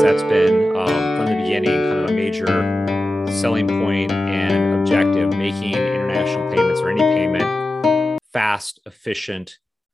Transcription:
0.00 0.89 A4 medium
0.08 0.45 D3 soft
0.47 0.84 A3 medium
0.87 1.24 D3 medium
0.87 2.03 F#4 medium
1.27 1.64 A3 medium
1.66 2.05 D3 medium
2.08 2.46 A3 medium
2.47 4.05 G2 medium
2.87 3.26 G3 soft
3.27 3.66 D4 soft
3.68 4.07 G3 medium
4.09 5.69 G2 medium
4.50 4.89 G3 medium
4.91 5.30 D4 medium
5.32 5.71 G3 soft
5.73 8.18 C3 medium
6.15 6.55 D#4 soft
6.57 6.97 A#4 soft
6.99 7.39 D#4 soft
7.40 7.81 G4 medium
7.84 8.18 D#4 medium

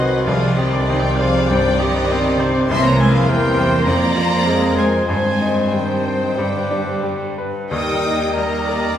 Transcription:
0.00 0.22 C2 medium
0.00 2.66 C2 medium
0.00 0.24 D#3 medium
0.00 2.66 D#3 medium
0.00 0.25 F#3 medium
0.00 0.26 F#3 medium
0.00 0.23 C4 medium
0.00 0.13 D#4 medium
0.00 0.26 F#4 medium
0.00 0.28 F#4 medium
0.00 0.27 B4 medium
0.00 0.23 C5 medium
0.00 0.26 C5 medium
0.00 0.25 D#5 medium
0.00 0.24 F#5 medium
0.00 0.26 F#5 medium
0.00 2.66 C6 medium
0.24 1.47 C2 medium
0.24 0.86 D#3 medium
0.24 0.56 F3 medium
0.24 0.87 G3 medium
0.24 0.86 C4 medium
0.24 2.66 G4 medium
0.24 0.58 G#4 medium
0.24 0.86 C5 medium
0.24 2.66 D5 medium
0.24 0.55 F5 medium
0.24 0.60 F5 medium
0.55 0.72 D#3 medium
0.55 1.07 G4 medium
0.55 0.73 G4 medium
0.55 0.71 D#5 medium
0.71 0.87 D3 medium
0.71 0.89 F4 medium
0.71 0.90 D5 medium
0.71 0.88 D5 medium
0.86 1.03 D#3 medium
0.86 1.49 D#3 medium
0.86 1.49 G3 medium
0.86 1.47 C4 medium
0.86 1.47 C5 medium
0.86 1.02 D#5 medium
0.86 1.01 D#5 medium
0.90 1.39 C4 medium
0.90 1.04 G4 medium
1.00 1.19 G3 medium
1.00 1.18 G5 medium
1.06 1.20 A#4 medium
1.16 1.50 F3 medium
1.16 1.50 G#4 medium
1.16 1.48 F5 medium
1.16 1.49 F5 loud
1.21 1.69 C5 medium
1.46 1.99 G2 medium
1.46 2.68 D#3 medium
1.46 2.68 G3 medium
1.46 1.81 G3 medium
1.46 2.67 C4 medium
1.46 2.67 C5 medium
1.46 1.78 G5 medium
1.46 1.79 G5 loud
1.51 1.81 C5 medium
1.79 2.40 D#3 medium
1.79 2.28 G4 medium
1.79 2.41 G4 medium
1.79 2.41 D#5 medium
1.79 2.40 D#5 loud
2.12 2.59 C4 medium
2.39 2.70 C3 medium
2.39 2.70 D#4 medium
2.39 2.71 C5 medium
2.39 2.70 C5 medium
2.68 3.25 C2 medium
2.68 3.84 C2 medium
2.68 3.88 E3 medium
2.68 3.25 E3 medium
2.68 3.26 A#3 medium
2.68 2.84 C4 medium
2.68 3.25 C4 medium
2.68 4.17 A#4 medium
2.68 3.27 C5 medium
2.68 3.25 C5 medium
2.68 2.84 E5 loud
2.68 2.83 C6 loud
2.68 2.84 C6 medium
2.68 6.05 C6 medium
2.82 2.99 A#3 medium
2.82 2.99 C#5 medium
2.82 3.01 A#5 medium
2.82 2.99 A#5 loud
2.98 3.14 G#3 medium
2.98 3.47 E4 medium
2.98 3.14 C5 medium
2.98 3.14 G#5 loud
2.98 3.13 G#5 medium
3.12 3.29 F3 medium
3.12 3.29 G#4 medium
3.12 3.28 F5 loud
3.12 3.30 F5 medium
3.27 3.87 E2 medium
3.27 3.86 E3 medium
3.27 3.86 G3 medium
3.27 3.86 A#3 medium
3.27 3.76 A#3 medium
3.27 3.87 C4 medium
3.27 3.58 A#4 medium
3.27 3.88 A#4 medium
3.27 3.87 C5 medium
3.27 3.86 G5 loud
3.27 3.85 G5 medium
3.58 3.87 C5 medium
3.58 3.88 C5 medium
3.84 5.08 F2 medium
3.84 5.05 F2 medium
3.84 5.44 F3 medium
3.84 4.91 F3 medium
3.84 4.91 G#3 medium
3.84 4.75 A#3 medium
3.84 4.17 D5 medium
3.84 4.77 D5 medium
3.84 4.77 A#5 loud
3.84 4.75 A#5 loud
3.89 4.93 C4 medium
3.89 4.93 C5 medium
4.16 4.65 F4 medium
4.16 4.46 C5 medium
4.46 4.96 G#3 medium
4.46 5.09 G#4 medium
4.46 5.08 A#4 medium
4.76 5.06 G#3 medium
4.76 5.07 C5 medium
4.76 5.09 C5 medium
4.76 5.08 G#5 medium
4.76 5.06 G#5 medium
5.06 6.36 G2 medium
5.06 6.34 G2 medium
5.06 5.70 D#3 medium
5.06 5.71 G3 medium
5.06 5.71 G#3 medium
5.06 5.72 C4 medium
5.06 7.33 C5 medium
5.06 6.40 C5 medium
5.06 5.72 C5 medium
5.06 5.71 C5 medium
5.06 5.71 G#5 medium
5.06 5.49 G#5 medium
5.41 5.93 D#4 medium
5.71 6.36 D#3 medium
5.71 6.39 D#3 medium
5.71 6.36 G3 medium
5.71 7.37 G3 medium
5.71 6.25 G3 medium
5.71 6.37 C4 medium
5.71 6.37 C5 medium
5.71 7.36 C5 medium
5.71 7.33 G5 medium
5.71 7.38 G5 medium
6.06 6.38 C5 medium
6.37 7.67 G2 medium
6.37 7.48 G2 medium
6.37 7.38 D3 medium
6.37 7.35 G3 medium
6.37 7.37 G3 medium
6.37 7.38 B3 medium
6.37 7.35 G4 medium
6.37 7.38 B4 medium
6.37 7.34 D6 medium
6.71 7.24 D4 medium
7.03 7.57 G3 medium
7.38 7.71 B4 medium
7.69 8.98 D#2 medium
7.69 8.94 D#2 medium
7.69 8.98 D#3 medium
7.69 8.31 G3 medium
7.69 8.98 G3 medium
7.69 8.92 A#3 medium
7.69 8.31 D#4 medium
7.69 8.98 G4 medium
7.69 8.31 G4 medium
7.69 8.31 A#4 medium
7.69 8.31 G5 medium
7.69 8.31 D#6 medium
8.05 8.55 D#4 medium
8.33 8.96 G3 medium
8.33 8.86 G3 medium
8.33 8.97 A#3 medium
8.33 8.66 A#4 medium
8.33 8.98 A#4 medium
8.33 8.96 D#5 medium
8.33 8.98 A#5 medium
8.33 8.97 D#6 medium
8.66 8.98 A#4 medium
8.66 8.97 D5 medium

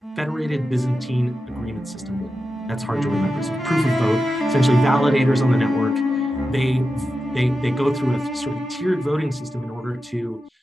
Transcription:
0.02 0.25 A3 medium
0.26 0.50 A#3 medium
0.50 0.75 C4 medium
0.75 0.99 D4 medium
0.98 1.49 A3 medium
1.49 1.73 C#2 medium
1.72 1.96 F3 medium
1.96 2.19 G3 medium
2.19 2.90 A3 medium
2.89 3.12 D3 loud
3.12 3.37 D4 medium
3.37 3.62 E4 medium
3.61 3.87 F4 loud
3.86 4.39 E4 loud
4.40 4.94 A3 medium
4.40 4.99 D4 loud
4.98 5.29 C4 loud
5.28 6.32 C#4 loud
6.35 6.59 D2 medium
6.59 7.95 A3 medium
6.59 9.67 D4 medium

